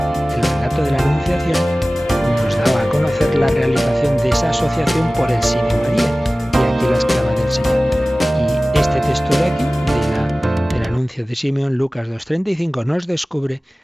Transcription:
Already playing: fingered electric bass D2, upright piano D3 A3 C4 F4 A4 D5, string section D3 C4 F4, vibraphone F5
0.01 closed hi-hat
0.14 fingered electric bass D2, closed hi-hat
0.29 snare, closed hi-hat
0.43 fingered electric bass D2, upright piano C4 F4 A4 C5, snare
0.71 fingered electric bass D2, closed hi-hat
0.85 closed hi-hat
0.98 fingered electric bass D2, upright piano C4 F4 A4 C5, kick, closed hi-hat
1.26 fingered electric bass D2, kick, closed hi-hat
1.40 closed hi-hat
1.53 fingered electric bass F2, upright piano C4 F4 A4 D5, vibraphone C5, snare
1.68 closed hi-hat
1.81 fingered electric bass F1, kick, closed hi-hat
1.96 closed hi-hat
2.09 fingered electric bass G1, upright piano G2 D3 A#3 F4 G4 D5, string section G3 A#4, vibraphone D5, kick, closed hi-hat
2.24 closed hi-hat
2.37 fingered electric bass G1, closed hi-hat
2.52 snare, closed hi-hat
2.64 fingered electric bass G1, upright piano A#3 F4 G4 D5, vibraphone C5, snare
2.80 closed hi-hat
2.93 fingered electric bass G1, closed hi-hat
3.07 closed hi-hat
3.20 fingered electric bass G1, upright piano A#3 F4 G4 D5, vibraphone A#4, kick, closed hi-hat
3.48 fingered electric bass G1, kick, closed hi-hat
3.62 closed hi-hat
3.75 fingered electric bass A#1, upright piano A#3 F4 G4 A#4, vibraphone D5, snare
4.04 fingered electric bass A1, closed hi-hat
4.18 closed hi-hat
4.31 fingered electric bass A#1, upright piano A#2 F3 A#3 F4 A4 D5, string section A#3 D4 A4, vibraphone F5, kick, closed hi-hat
4.59 fingered electric bass A#1, closed hi-hat
4.73 closed hi-hat
4.87 fingered electric bass A#1, upright piano A#3 F4 A4 F5, snare
5.14 fingered electric bass A#1, vibraphone F5, closed hi-hat
5.29 closed hi-hat
5.42 fingered electric bass A#1, upright piano A#3 F4 A4 D5, vibraphone D5, kick, closed hi-hat
5.70 fingered electric bass A#1, kick, closed hi-hat
5.84 closed hi-hat
5.98 fingered electric bass D2, upright piano A#3 F4 A4 F5, snare
6.26 fingered electric bass A#1, kick, closed hi-hat
6.40 closed hi-hat
6.53 fingered electric bass C2, upright piano C3 G3 A#3 D#4 G4 C5, string section C3 D#4, kick, closed hi-hat
6.80 fingered electric bass C2, vibraphone C5, closed hi-hat
6.94 snare, closed hi-hat
7.09 fingered electric bass C2, upright piano A#3 D#4 G4 C5, snare
7.36 fingered electric bass C2, closed hi-hat
7.51 closed hi-hat
7.64 fingered electric bass C2, upright piano A#3 D#4 G4 C5, vibraphone C5, kick, closed hi-hat
7.92 fingered electric bass C2, kick, closed hi-hat
8.06 closed hi-hat
8.20 fingered electric bass D#2, upright piano A#3 D#4 G4 C5, vibraphone D#5, snare
8.48 fingered electric bass C2, closed hi-hat
8.62 closed hi-hat
8.76 fingered electric bass D2, upright piano D3 A3 D4 F4 C5, string section D3 C4 F4, vibraphone F5, kick, closed hi-hat
9.03 fingered electric bass D2, closed hi-hat
9.17 closed hi-hat
9.31 fingered electric bass D2, upright piano A3 D4 F4 C5, snare
9.46 closed hi-hat
9.59 fingered electric bass D2, closed hi-hat
9.73 closed hi-hat
9.87 fingered electric bass D2, upright piano A3 D4 F4 A4, kick, snare
10.01 snare
10.15 fingered electric bass D2, high tom
10.29 high tom
10.42 fingered electric bass F2, upright piano A3 D4 F4 C5, mid tom
10.57 mid tom
10.70 fingered electric bass F1, floor tom
10.84 floor tom

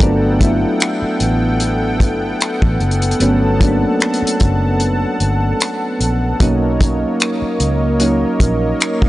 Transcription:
Already playing: synth keys F4 A4
0.00 fingered electric bass G1, synth keys F#3 A3 B3 D4, analog synth pad B3 A4 F#5 G5, kick, closed hi-hat
0.40 synth keys F#3 A3 B3 E4, kick, closed hi-hat
0.80 finger snap, closed hi-hat
1.02 muted fingered electric bass stroke
1.20 fingered electric bass A1, closed hi-hat
1.60 closed hi-hat
2.00 fingered electric bass G1, kick, closed hi-hat
2.41 finger snap, closed hi-hat
2.62 fingered electric bass A1, kick
2.80 fingered electric bass F#1, closed hi-hat
2.91 closed hi-hat
3.02 closed hi-hat
3.11 closed hi-hat
3.20 fingered electric bass G1, synth keys F#3 A3 B3 C#4, analog synth pad A5, closed hi-hat
3.60 synth keys F#3 A3 A#3 D4, kick, closed hi-hat
3.68 synth keys B3
4.00 finger snap, closed hi-hat
4.14 closed hi-hat
4.22 muted fingered electric bass stroke
4.27 closed hi-hat
4.40 fingered electric bass F#1, kick, closed hi-hat
4.80 closed hi-hat
5.20 fingered electric bass G1, closed hi-hat
5.60 finger snap, closed hi-hat
6.01 fingered electric bass A#1, closed hi-hat
6.40 fingered electric bass B1, synth keys F#3 A#3 C#4 D#4, analog synth pad A#3 A#4 C#5 D#5, kick, closed hi-hat
6.81 kick, closed hi-hat
7.20 finger snap, closed hi-hat
7.42 muted fingered electric bass stroke
7.60 fingered electric bass C#2, closed hi-hat
8.00 synth keys F#3 A#3 C#4 D#4, closed hi-hat
8.40 fingered electric bass A#1, kick, closed hi-hat
8.80 finger snap, closed hi-hat
9.02 fingered electric bass B1, kick

